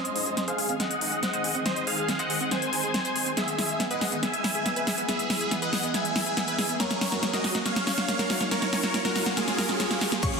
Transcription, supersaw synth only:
0.00 0.13 C5 medium
0.00 0.13 D#5 medium
0.16 0.43 C5 medium
0.16 0.43 D#5 loud
0.48 0.76 G#4 medium
0.48 0.76 F5 loud
0.80 1.57 D#5 medium
0.80 1.57 F#5 loud
1.66 1.84 C5 medium
1.66 1.84 D#5 loud
1.87 2.15 G#4 medium
1.87 2.15 F5 medium
2.19 2.47 D#5 medium
2.19 2.47 F#5 loud
2.51 3.29 C5 medium
2.51 3.29 G#5 loud
3.37 3.56 G#4 medium
3.37 3.56 E5 medium
3.58 3.86 G#4 medium
3.58 3.86 E5 loud
3.91 4.18 D#5 medium
3.91 4.18 F#5 medium
4.23 5.00 E5 medium
4.23 5.00 G#5 loud
5.09 5.27 G#4 medium
5.09 5.27 E5 loud
5.30 5.58 G#4 medium
5.30 5.58 E5 loud
5.62 5.90 D#5 medium
5.62 5.90 F#5 loud
5.94 6.71 E5 medium
5.94 6.71 G#5 loud
6.80 6.98 A#4 medium
6.80 6.98 C#5 loud
7.01 7.29 A#4 medium
7.01 7.29 C#5 loud
7.34 7.61 F#4 medium
7.34 7.61 D#5 loud
7.66 8.43 C#5 medium
7.66 8.43 F5 loud
8.51 8.70 A#4 medium
8.51 8.70 C#5 loud
8.73 9.01 A#4 medium
8.73 9.01 C#5 loud
9.05 9.33 F#4 medium
9.05 9.33 A#4 loud
9.37 10.14 F4 medium
9.37 10.14 G#4 loud
10.23 10.39 F4 medium
10.23 10.39 C#5 loud

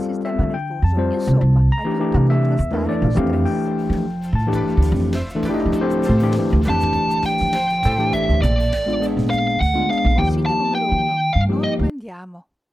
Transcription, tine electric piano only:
0.00 0.54 G3 medium
0.00 0.54 C4 medium
0.00 0.55 F4 medium
0.00 0.55 A4 medium
0.00 0.20 F5 medium
0.25 0.53 E5 medium
0.54 0.82 G5 medium
0.84 1.67 A5 medium
0.97 1.41 G3 medium
0.97 1.41 C4 medium
0.97 1.42 F4 medium
0.97 1.42 C5 medium
1.72 2.26 A#5 loud
1.85 1.96 E3 medium
1.85 1.96 A3 medium
1.85 1.96 D4 medium
1.85 1.97 G4 medium
1.99 2.55 E3 medium
1.99 2.55 A3 medium
1.99 2.55 D4 medium
1.99 2.56 G4 medium
2.30 2.84 E5 loud
2.71 2.83 E3 medium
2.71 2.83 A3 medium
2.71 2.84 D4 medium
2.71 2.84 A#4 medium
2.85 3.09 E3 medium
2.85 3.09 A3 medium
2.85 3.09 D4 medium
2.85 3.09 A4 medium
2.85 3.16 D5 loud
3.15 4.04 E3 medium
3.15 4.04 A3 medium
3.15 4.05 D4 medium
3.15 4.05 G4 medium
3.15 3.46 F5 medium
3.45 4.29 G5 medium
4.35 4.89 A5 medium
4.47 5.14 E3 medium
4.47 5.14 A3 medium
4.47 5.14 D4 medium
4.47 5.14 G4 medium
5.35 5.46 E3 medium
5.35 5.47 A3 medium
5.35 5.47 D4 medium
5.35 5.47 A4 medium
5.48 6.05 A3 medium
5.48 6.05 D4 medium
5.48 6.05 E4 medium
5.48 5.81 G4 medium
5.54 5.81 D#4 medium
5.54 5.81 D#5 medium
5.81 6.50 C4 medium
5.81 6.22 G4 medium
5.81 6.50 A4 medium
5.81 6.50 C5 loud
6.22 6.34 E3 medium
6.22 6.34 A3 medium
6.22 6.34 D4 medium
6.22 6.34 G4 loud
6.37 6.60 E3 medium
6.37 6.60 A3 medium
6.37 6.61 D4 medium
6.37 6.61 G4 medium
6.67 7.55 E3 medium
6.67 7.55 A3 medium
6.67 7.56 D4 medium
6.67 7.56 G4 medium
7.98 8.42 E3 medium
7.98 8.42 A3 medium
7.98 8.43 D4 medium
7.98 8.43 G4 medium
8.86 8.97 G#3 medium
8.86 8.98 B3 medium
8.86 8.98 D4 medium
8.86 8.98 F4 medium
9.00 9.56 G#3 medium
9.00 9.56 B3 medium
9.00 9.56 D4 medium
9.00 9.57 G#4 medium
9.74 9.85 G#3 medium
9.74 9.85 B3 medium
9.74 9.86 D4 medium
9.74 9.86 F4 medium
9.88 10.11 G#3 medium
9.88 10.11 B3 medium
9.88 10.11 D4 medium
9.88 10.12 G#4 medium
10.17 11.06 F3 medium
10.17 11.06 A#3 medium
10.17 11.07 D#4 medium
10.17 11.07 G4 medium
11.49 11.90 F3 medium
11.49 11.90 A#3 medium
11.49 11.90 D#4 medium
11.49 11.90 G4 medium

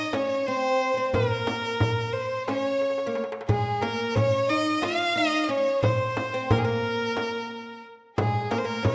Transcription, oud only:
0.00 0.14 D#4 medium
0.14 0.47 C#4 medium
0.48 0.90 C4 medium
0.94 1.14 C4 medium
0.94 0.97 C#4 soft
1.14 2.52 A#3 medium
2.49 3.09 C#4 medium
3.07 3.22 A#3 medium
3.49 3.82 G#3 medium
3.82 4.17 A#3 medium
4.17 4.48 C#4 medium
4.50 4.82 D#4 medium
4.82 5.14 F4 medium
5.16 5.48 D#4 medium
5.49 5.82 C#4 medium
5.83 6.33 C4 medium
6.34 6.51 C4 medium
6.51 6.63 A#3 medium
6.65 7.81 A#3 medium
8.18 8.49 G#3 medium
8.51 8.63 A#3 medium
8.64 8.83 A#3 medium
8.83 8.95 C#4 medium

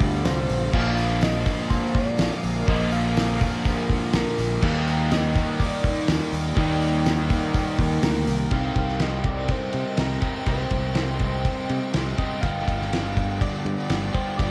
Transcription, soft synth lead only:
0.24 0.75 C5 loud
0.73 1.25 F5 loud
1.23 1.71 D#5 loud
1.70 1.96 C5 loud
1.95 2.71 D5 loud
2.69 2.94 D#5 loud
2.92 4.16 F5 loud
4.15 4.63 A#4 medium
4.64 5.13 F5 loud
5.12 5.61 D#5 loud
5.59 8.03 D5 medium
8.04 8.54 A#4 loud
8.53 8.76 F5 loud
8.78 9.04 F5 loud
9.02 9.27 D#5 loud
9.26 9.53 D5 medium
9.51 10.01 C5 loud
9.99 10.47 A#4 medium
10.48 10.93 C5 loud
10.96 12.20 C5 loud
12.18 12.43 D#5 loud
12.41 12.89 F5 loud
12.90 13.43 F5 loud
13.41 13.90 D5 medium
14.14 14.39 C5 medium
14.37 14.51 D5 loud

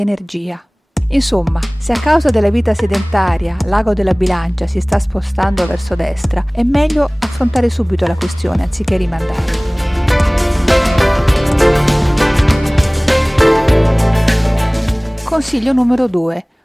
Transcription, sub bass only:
0.97 1.43 G#1 loud
1.47 1.92 G#1 loud
1.96 2.25 C#2 medium
2.29 2.75 D#2 loud
2.79 3.23 D#2 medium
3.28 3.57 C#2 loud
3.60 4.07 A#1 loud
4.11 4.61 A#1 loud
4.59 4.89 C#2 medium
4.92 5.39 C2 loud
5.43 5.87 C2 loud
5.91 6.21 A#1 medium
6.24 6.71 G#1 loud
6.74 7.19 G#1 loud
7.23 7.53 C#2 medium
7.56 8.03 D#2 loud
8.06 8.51 D#2 loud
8.55 8.85 C#2 medium
8.88 9.34 A#1 loud
9.38 9.88 A#1 loud
9.87 10.17 C#2 medium
10.20 10.66 C2 loud
10.70 11.15 C2 medium
11.19 11.48 A#1 medium
11.52 11.98 G#1 loud
12.02 12.47 G#1 loud
12.51 12.80 C#2 medium
12.84 13.29 D#2 loud

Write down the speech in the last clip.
energia. Insomma, se a causa della vita sedentaria l'ago della bilancia si sta spostando verso destra, è meglio affrontare subito la questione anziché rimandare. Consiglio numero 2.